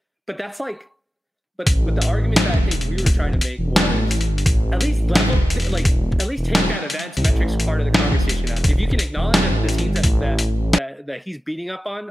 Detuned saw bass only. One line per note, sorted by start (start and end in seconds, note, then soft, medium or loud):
1.67 2.55 A1 medium
2.54 3.40 E1 medium
3.58 3.92 E1 medium
3.93 4.30 A1 medium
4.28 4.44 G1 medium
4.46 5.34 A1 medium
5.33 6.19 E1 medium
6.38 6.71 E1 medium
7.17 7.24 C2 medium
7.25 8.13 A1 medium
8.12 8.98 E1 medium
9.17 9.50 E1 medium
9.51 9.88 A1 medium
9.86 10.02 G1 medium
10.04 10.79 A1 loud